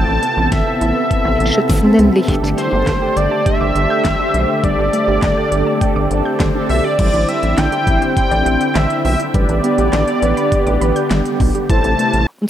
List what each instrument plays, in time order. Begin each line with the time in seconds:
Already playing: analog synth pad C3 B3 A4, analog polysynth C4 E4 A4, analog synth lead A5
0.08 analog synth bass A1, synth arpeggio sound C4
0.23 synth arpeggio sound B3, closed hi-hat
0.37 analog synth bass A1, analog polysynth C4 E4 A4, synth arpeggio sound E4
0.52 analog synth bass A1, synth arpeggio sound C4, analog synth lead E5, kick, snare, closed hi-hat
0.67 analog polysynth C4 E4 A4, synth arpeggio sound A4
0.81 analog synth bass A1, synth arpeggio sound E4, analog synth lead E5, closed hi-hat
0.96 synth arpeggio sound B4
1.11 analog polysynth C4 E4 A4, synth arpeggio sound A4, kick, closed hi-hat
1.25 analog synth bass A1, synth arpeggio sound C5
1.40 analog synth bass A1, analog polysynth C4 E4 A4, closed hi-hat
1.55 synth arpeggio sound E5
1.69 analog synth bass A1, kick, snare, closed hi-hat
1.84 analog polysynth C4 E4 A4, synth arpeggio sound C4
1.99 analog synth bass C2, synth arpeggio sound B3, closed hi-hat
2.14 synth arpeggio sound E4
2.28 analog synth bass G1, analog synth pad D3 A3 G4, synth arpeggio sound G3, analog polysynth D4 G4 A4, kick, closed hi-hat, swell
2.43 analog synth bass G1, synth arpeggio sound D4
2.58 synth arpeggio sound A3, analog synth lead C5, closed hi-hat
2.73 analog synth bass G1, analog polysynth D4 G4 A4, synth arpeggio sound G4
2.87 analog synth bass G1, synth arpeggio sound D4, kick, snare, clap, closed hi-hat
3.02 analog polysynth D4 G4 A4, synth arpeggio sound G5
3.17 analog synth bass G1, synth arpeggio sound G4, analog synth lead D5, closed hi-hat
3.31 synth arpeggio sound A5
3.46 analog polysynth D4 G4 A4, analog synth lead E5, synth arpeggio sound G5, kick, closed hi-hat
3.61 analog synth bass G1, synth arpeggio sound D6
3.75 analog synth bass G1, analog polysynth D4 G4 A4, closed hi-hat
3.90 synth arpeggio sound G6
4.05 analog synth bass G1, kick, snare, clap, closed hi-hat
4.20 synth arpeggio sound D4, analog polysynth D4 G4 C5
4.34 analog synth bass B1, synth arpeggio sound A3, closed hi-hat
4.49 synth arpeggio sound G4
4.64 analog synth bass G1, synth arpeggio sound G3, analog polysynth D4 G4 A4, analog synth lead D5, kick, closed hi-hat
4.78 analog synth bass G1, synth arpeggio sound D4
4.93 synth arpeggio sound A3, closed hi-hat
5.08 analog synth bass G1, analog polysynth D4 G4 A4, synth arpeggio sound G4
5.22 analog synth bass G1, synth arpeggio sound D4, kick, snare, clap, closed hi-hat
5.37 analog polysynth D4 G4 A4, synth arpeggio sound G5
5.52 analog synth bass G1, synth arpeggio sound G4, closed hi-hat
5.67 synth arpeggio sound A5
5.81 analog polysynth D4 G4 A4, synth arpeggio sound G5, kick, closed hi-hat
5.96 analog synth bass G1, synth arpeggio sound D6
6.11 analog synth bass G1, analog polysynth D4 G4 A4, closed hi-hat
6.25 synth arpeggio sound G6
6.40 analog synth bass G1, kick, snare, clap, closed hi-hat
6.55 synth arpeggio sound D4, analog polysynth D4 G4 A4
6.69 analog synth bass B1, synth arpeggio sound A3, analog synth lead E5, open hi-hat
6.84 synth arpeggio sound G4, analog synth lead D5
6.99 analog synth bass A1, analog synth pad D3 C4 E4, synth arpeggio sound G3, analog polysynth E4 G4 C5, analog synth lead D5, kick, closed hi-hat, crash
7.13 analog synth bass A1, synth arpeggio sound D4, closed hi-hat
7.28 synth arpeggio sound C4, analog synth lead E5, closed hi-hat
7.43 analog synth bass A1, synth arpeggio sound E4, closed hi-hat
7.58 analog synth bass A1, synth arpeggio sound D4, analog polysynth E4 G4 C5, analog synth lead G5, snare, clap, closed hi-hat
7.72 synth arpeggio sound G4, closed hi-hat
7.87 analog synth bass A1, synth arpeggio sound E4, analog polysynth E4 G4 C5, kick, closed hi-hat
8.02 synth arpeggio sound C5, closed hi-hat
8.17 analog synth lead G5, kick, closed hi-hat
8.31 analog synth bass A1, synth arpeggio sound D5, closed hi-hat
8.46 analog synth bass A1, synth arpeggio sound C5, closed hi-hat
8.61 synth arpeggio sound E5, closed hi-hat
8.75 analog synth bass A1, synth arpeggio sound G3, analog synth lead E5, snare, clap, closed hi-hat
8.90 closed hi-hat
9.05 analog synth bass B1, synth arpeggio sound C4, analog synth lead E5, open hi-hat
9.19 synth arpeggio sound E4, closed hi-hat
9.34 analog synth bass A1, analog synth pad D3 B3 G4, synth arpeggio sound G3, analog polysynth D4 G4 B4, analog synth lead D5, kick, closed hi-hat
9.49 analog synth bass A1, synth arpeggio sound D4, closed hi-hat
9.64 synth arpeggio sound B3, analog polysynth D4 G4 B4, closed hi-hat
9.78 analog synth bass A1, synth arpeggio sound G4, closed hi-hat
9.93 analog synth bass A1, synth arpeggio sound D4, snare, clap, closed hi-hat
10.08 synth arpeggio sound G5, closed hi-hat
10.22 analog synth bass A1, analog polysynth D4 G4 B4, synth arpeggio sound G4, closed hi-hat
10.37 synth arpeggio sound B5, closed hi-hat
10.52 kick, closed hi-hat
10.67 analog synth bass A1, synth arpeggio sound D6, closed hi-hat
10.81 analog synth bass A1, synth arpeggio sound B5, closed hi-hat
10.96 synth arpeggio sound G6, closed hi-hat
11.11 analog synth bass G1, synth arpeggio sound G3, snare, clap, closed hi-hat
11.25 closed hi-hat
11.40 analog synth bass B1, synth arpeggio sound B3, kick, open hi-hat
11.55 synth arpeggio sound G4, closed hi-hat
11.69 analog synth bass A1, analog synth pad C3 A3 E4, synth arpeggio sound E3, analog polysynth E4 A4 C5, analog synth lead A5, kick, closed hi-hat
11.84 analog synth bass A1, synth arpeggio sound C4, closed hi-hat
11.99 synth arpeggio sound A3, closed hi-hat
12.13 analog synth bass A1, synth arpeggio sound E4, closed hi-hat